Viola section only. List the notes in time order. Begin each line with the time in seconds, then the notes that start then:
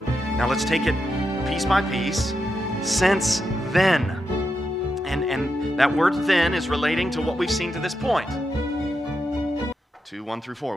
0.07 C4 D4
0.33 G3
0.60 D3
0.85 C4
1.11 G3
1.37 D3
1.65 C4
1.91 G3
2.17 C#4 G4
2.45 A3
2.71 C#4
2.97 A3
3.22 F#3
3.49 G3
3.75 A3
4.02 G3
4.29 A4
4.56 A4
4.83 A4
5.10 A4
5.36 A4
5.64 A4
5.90 A4
6.17 A4
6.44 A4
6.71 A4
6.96 A4
7.22 A4
7.50 A4
7.77 A4
8.03 A4
8.30 A4
8.56 B4
8.82 B4
9.07 B4
9.35 B4
9.60 B4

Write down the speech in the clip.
Now let's take it piece by piece. Since then, and, and that word then is relating to what we've seen to this point. 2, 1 through 4.